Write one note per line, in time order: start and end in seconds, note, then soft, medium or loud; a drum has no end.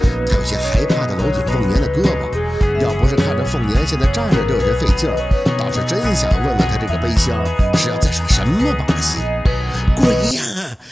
0.00 0.30 A#3 medium
0.00 0.33 A#3 medium
0.00 0.34 C#4 medium
0.00 0.34 D#4 medium
0.00 0.32 D#4 medium
0.00 0.33 F#4 loud
0.00 0.30 D#5 medium
0.00 0.30 B5 medium
0.00 kick medium
0.00 closed hi-hat medium
0.04 0.27 A#1 medium
0.04 0.32 F#3 medium
0.04 0.33 A#3 medium
0.04 0.62 B4 loud
0.32 0.78 B1 medium
0.32 0.60 B2 medium
0.32 0.61 F#3 medium
0.32 0.61 G#3 medium
0.32 0.59 D#4 medium
0.32 kick medium
0.32 closed hi-hat medium
0.47 0.60 D#5 medium
0.60 0.88 F#3 soft
0.60 0.89 G#3 soft
0.60 0.89 D#4 medium
0.60 0.92 C#5 medium
0.60 closed hi-hat medium
0.75 1.16 B4 medium
0.75 kick medium
0.75 snare soft
0.89 1.17 B2 medium
0.89 1.12 B2 medium
0.89 1.18 F#3 medium
0.89 1.18 G#3 medium
0.89 1.17 D#4 medium
0.89 1.23 D#5 loud
0.89 snare loud
0.89 closed hi-hat medium
1.18 1.41 B1 medium
1.18 1.46 F#3 soft
1.18 1.47 G#3 soft
1.18 1.46 D#4 soft
1.18 1.47 C#5 loud
1.18 closed hi-hat medium
1.47 1.69 B1 medium
1.47 1.75 B2 medium
1.47 1.75 F#3 medium
1.47 1.76 G#3 medium
1.47 1.74 D#4 medium
1.47 2.00 B4 medium
1.47 closed hi-hat medium
1.75 2.21 C#2 medium
1.75 2.04 F#3 soft
1.75 2.04 G#3 soft
1.75 2.03 D#4 soft
1.75 1.89 B4 medium
1.75 kick medium
1.75 closed hi-hat medium
2.04 2.32 B2 medium
2.04 2.33 F#3 medium
2.04 2.33 G#3 medium
2.04 2.32 D#4 medium
2.04 2.31 B4 medium
2.04 snare medium
2.04 closed hi-hat medium
2.32 2.55 E1 medium
2.32 2.62 G#3 soft
2.32 2.61 D#4 soft
2.32 3.44 G#4 medium
2.32 closed hi-hat medium
2.37 2.61 F#3 soft
2.61 3.07 F#1 loud
2.61 2.89 F#2 medium
2.61 2.89 C#3 medium
2.61 2.90 E3 medium
2.61 2.90 B3 medium
2.61 2.89 C#4 medium
2.61 2.88 G#4 medium
2.61 kick medium
2.61 closed hi-hat medium
2.75 2.88 E5 medium
2.89 3.19 B3 soft
2.89 3.18 C#4 soft
2.89 3.18 G#4 soft
2.89 closed hi-hat medium
2.93 3.18 E3 soft
3.03 3.44 C#5 medium
3.03 kick medium
3.17 3.41 F#2 medium
3.17 3.46 F#2 medium
3.17 3.47 C#3 medium
3.17 3.47 E3 medium
3.17 3.47 B3 medium
3.17 3.46 C#4 medium
3.17 3.45 G#4 medium
3.17 snare loud
3.17 closed hi-hat medium
3.46 3.69 B1 medium
3.46 3.73 E3 soft
3.46 3.74 B3 soft
3.46 3.75 C#4 soft
3.46 3.74 G#4 medium
3.46 closed hi-hat medium
3.74 3.98 C#2 medium
3.74 4.03 E3 medium
3.74 4.04 B3 medium
3.74 4.03 C#4 medium
3.74 4.03 G#4 medium
3.74 kick medium
3.74 closed hi-hat medium
3.90 closed hi-hat soft
4.03 4.26 F#1 medium
4.03 4.31 E3 soft
4.03 4.32 B3 medium
4.03 4.32 C#4 soft
4.03 4.32 G#4 medium
4.03 4.17 C#5 medium
4.03 kick medium
4.03 closed hi-hat medium
4.31 4.61 G#1 medium
4.31 4.60 F#2 medium
4.31 4.60 C#3 medium
4.31 4.61 E3 medium
4.31 4.61 B3 medium
4.31 4.61 C#4 medium
4.31 4.59 G#4 medium
4.31 4.59 A#4 medium
4.31 snare loud
4.31 closed hi-hat medium
4.60 5.29 B1 medium
4.60 4.88 F#3 soft
4.60 4.89 B3 soft
4.60 4.89 D#4 soft
4.60 4.89 G#4 soft
4.60 4.74 B4 medium
4.60 5.21 B4 loud
4.60 closed hi-hat medium
4.88 5.17 B2 medium
4.88 5.17 D#3 medium
4.88 5.18 F#3 medium
4.88 5.17 B3 medium
4.88 5.17 D#4 medium
4.88 5.16 G#4 medium
4.88 kick loud
4.88 closed hi-hat medium
5.04 5.17 D#5 medium
5.17 5.46 F#3 soft
5.17 5.46 B3 soft
5.17 5.46 D#4 soft
5.17 5.46 G#4 soft
5.17 5.77 C#5 loud
5.17 closed hi-hat medium
5.31 5.72 B4 medium
5.31 kick medium
5.31 closed hi-hat soft
5.46 5.69 B2 medium
5.46 5.74 B2 medium
5.46 5.75 D#3 medium
5.46 5.75 F#3 medium
5.46 5.75 B3 medium
5.46 5.75 D#4 medium
5.46 5.74 G#4 medium
5.46 snare loud
5.46 closed hi-hat medium
5.74 5.98 B2 medium
5.74 6.03 B3 soft
5.74 6.04 D#4 soft
5.74 6.03 G#4 soft
5.74 6.35 D#5 loud
5.74 closed hi-hat medium
5.78 6.02 F#3 soft
6.02 6.26 B1 medium
6.02 6.31 F#3 soft
6.02 6.32 B3 medium
6.02 6.31 D#4 medium
6.02 6.30 G#4 medium
6.02 closed hi-hat medium
6.17 closed hi-hat soft
6.31 6.77 B1 medium
6.31 6.59 F#3 soft
6.31 6.60 B3 soft
6.31 6.59 D#4 soft
6.31 6.60 G#4 soft
6.31 6.45 B4 medium
6.31 6.91 F#5 loud
6.31 kick medium
6.31 closed hi-hat medium
6.59 6.88 B2 medium
6.59 6.89 D#3 medium
6.59 6.89 F#3 medium
6.59 6.89 B3 medium
6.59 6.89 D#4 medium
6.59 6.88 G#4 medium
6.59 snare loud
6.59 closed hi-hat medium
6.88 7.11 E2 medium
6.88 7.17 D#4 soft
6.88 7.17 G#4 soft
6.88 7.17 E5 medium
6.88 closed hi-hat medium
6.92 7.16 B3 soft
7.16 7.51 E2 medium
7.16 7.45 E3 medium
7.16 7.46 F#3 medium
7.16 7.46 B3 medium
7.16 7.46 D#4 medium
7.16 7.45 G#4 medium
7.16 8.85 B4 medium
7.16 kick medium
7.16 closed hi-hat medium
7.32 7.45 E5 medium
7.45 7.74 B3 soft
7.45 7.74 D#4 soft
7.45 7.74 G#4 medium
7.45 closed hi-hat medium
7.59 7.76 F#2 medium
7.59 8.00 D#5 medium
7.59 kick medium
7.59 closed hi-hat soft
7.73 8.02 E3 medium
7.73 7.97 E3 medium
7.73 8.02 F#3 medium
7.73 8.03 B3 medium
7.73 8.03 D#4 medium
7.73 8.02 G#4 medium
7.73 snare loud
7.73 closed hi-hat medium
8.03 8.26 E2 medium
8.03 8.32 D#4 soft
8.03 8.32 G#4 medium
8.03 kick medium
8.03 closed hi-hat medium
8.07 8.31 B3 soft
8.30 8.54 B1 medium
8.30 8.60 F#3 medium
8.30 8.60 B3 medium
8.30 8.60 D#4 medium
8.30 8.58 G#4 medium
8.30 kick medium
8.30 closed hi-hat medium
8.46 closed hi-hat soft
8.59 8.83 C#2 medium
8.59 8.88 B3 soft
8.59 8.89 D#4 soft
8.59 8.88 G#4 soft
8.59 8.74 B4 medium
8.59 closed hi-hat medium
8.88 9.11 D#2 medium
8.88 9.17 E3 medium
8.88 9.17 F#3 medium
8.88 9.17 B3 medium
8.88 9.17 D#4 medium
8.88 9.15 G#4 medium
8.88 snare loud
8.88 closed hi-hat medium
9.16 9.40 A#1 medium
9.16 9.45 B3 soft
9.16 9.45 D#4 soft
9.16 9.45 G#4 medium
9.16 9.31 D#5 medium
9.16 closed hi-hat medium
9.45 9.68 B1 loud
9.45 9.74 B2 medium
9.45 9.74 D#3 medium
9.45 9.74 F#3 medium
9.45 9.74 B3 medium
9.45 9.74 D#4 medium
9.45 9.73 G#4 medium
9.45 9.59 B4 medium
9.45 kick loud
9.45 crash medium
9.74 10.31 B1 loud
9.74 10.02 F#3 soft
9.74 10.03 B3 medium
9.74 10.03 D#4 soft
9.74 10.03 G#4 medium
9.74 closed hi-hat medium
9.88 10.02 D#5 medium
9.88 kick medium
10.02 10.31 B2 medium
10.02 10.31 D#3 medium
10.02 10.31 F#3 medium
10.02 10.31 B3 medium
10.02 10.30 D#4 medium
10.02 10.29 G#4 medium
10.02 10.31 B4 medium
10.02 10.30 D#5 medium
10.02 snare loud
10.02 closed hi-hat loud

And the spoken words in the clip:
他有些害怕的搂紧凤年的胳膊，要不是看着凤年现在站着都有些费劲儿，倒是真想问问他这个背仙儿是要在耍什么把戏。滚呀！